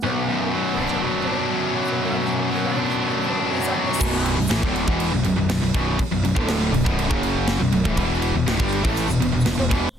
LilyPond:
<<
  \new Staff \with { instrumentName = "Distorted electric guitar" } { \clef bass \time 4/4 \key b \minor \tempo 4 = 121 b,,8 fis,8 b,8 fis,8 b,8 d'8 fis8 b,8 | b,,8 fis,8 b,8 fis,8 b,8 d'8 fis8 b,8 | <b,, fis, b,>8. <b,, fis,>16 <a, e>16 <d, a, d>8 <e, b, e>8 <b,, fis,>16 <b,, fis,>16 <b,, fis,>16 <b,, fis,>16 <b,, fis,>16 <b,, fis, b,>8 | r16 <b,, fis,>16 <b,, fis,>16 <d, a, d>8. <b,, fis,>16 <b,, fis, b,>8 <fis, cis fis>4 <b,, fis,>16 <b,, fis,>16 <a, e>16 |
<e, b, e>8. <e, b,>16 <d, a,>16 <g, d g>8 <a, e a>8 <e, b,>16 <e, b,>16 <e, b,>16 <e, b,>16 <e, b,>16 <e, b, e>8 | }
  \new Staff \with { instrumentName = "Distorted electric guitar" } { \clef bass \time 4/4 \key b \minor b,,8 fis,8 fis8 d'8 fis8 b,8 fis,8 fis8 | b,,8 fis,8 fis8 d'8 fis8 b,8 fis,8 fis8 | <b,, fis, b,>8. <b,, fis,>16 <a, e>16 <d, a, d>8 <e, b, e>8 <b,, fis,>16 <b,, fis,>16 <b,, fis,>16 <b,, fis,>16 <b,, fis,>16 <b,, fis, b,>8 | r16 <b,, fis,>16 <b,, fis,>16 <d, a, d>8. <b,, fis,>16 <b,, fis, b,>8 <fis, cis fis>4 <b,, fis,>16 <b,, fis,>16 <a, e>16 |
<e, b, e>8. <e, b,>16 <d, a,>16 <g, d g>8 <a, e a>8 <e, b,>16 <e, b,>16 <e, b,>16 <e, b,>16 <e, b,>16 <e, b, e>8 | }
  \new Staff \with { instrumentName = "Overdriven electric guitar" } { \clef bass \time 4/4 \key b \minor r1 | r1 | <b,, fis, b,>8. <b,, fis,>16 <a, e>16 <d, a, d>8 <e, b, e>8 <b,, fis,>16 <b,, fis,>16 <b,, fis,>16 <b,, fis,>16 <b,, fis,>16 <b,, fis, b,>8 | r16 <b,, fis,>16 <b,, fis,>16 <d, a, d>8. <b,, fis,>16 <b,, fis, b,>8 <fis, cis fis>4 <b,, fis,>16 <b,, fis,>16 <a, e>16 |
<e, b, e>8. <e, b,>16 <d, a,>16 <g, d g>8 <a, e a>8 <e, b,>16 <e, b,>16 <e, b,>16 <e, b,>16 <e, b,>16 <e, b, e>8 | }
  \new Staff \with { instrumentName = "Picked electric bass" } { \clef bass \time 4/4 \key b \minor r1 | r1 | b,,,8. b,,,16 a,,16 d,,8 e,,8 b,,,16 b,,,16 b,,,16 b,,,16 b,,,16 b,,,8 | r16 b,,,16 b,,,16 d,,8. b,,,16 b,,,8 fis,,4 b,,,16 b,,,16 a,,16 |
e,,8. e,,16 d,,16 g,,8 a,,8 e,,16 e,,16 e,,16 e,,16 e,,16 e,,8 | }
  \new DrumStaff \with { instrumentName = "Drums" } \drummode { \time 4/4 r4 r4 r4 r4 | r4 r4 r4 r4 | <cymc bd>8 cymc8 <cymc sn>16 bd16 cymc16 bd16 cymc8 cymc8 <cymc sn>8 <cymc bd>8 | <cymc bd>8 cymc16 bd16 <cymc sn>8 cymc16 bd16 cymc16 bd16 cymc8 <cymc sn>8 cymc16 bd16 |
<cymc bd>8 cymc8 <cymc sn>16 bd16 cymc16 bd16 cymc8 cymc8 <cymc sn>8 <cymc bd>8 | }
>>